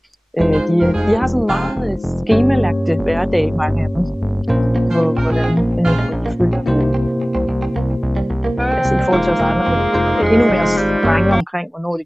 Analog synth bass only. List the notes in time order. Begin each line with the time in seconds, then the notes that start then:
0.40 F1
0.81 F1
0.95 F1
1.22 F1
1.49 F1
1.76 F1
2.03 F1
2.31 G1
2.99 G1
3.13 G1
3.40 G1
3.68 G1
3.95 G1
4.22 G1
4.49 A#1
5.17 A#1
5.31 A#1
5.58 A#1
5.86 A#1
6.13 A#1
6.40 A#1
6.67 C2
7.35 C2
7.49 C2
7.76 C2
8.03 C2
8.30 C2
8.58 C2
8.85 C2
9.13 F1
9.40 F1
9.67 F1
9.94 F1
10.22 F1
10.49 F1
10.76 G#1
11.04 G1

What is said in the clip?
Øh, de, de har sådan meget øh, skemalagte hverdag, mange af dem, hvor, hvordan, øh, hvor de følger nogle altså i forhold til os andre, hvor de er endnu mere strenge omkring, hvornår de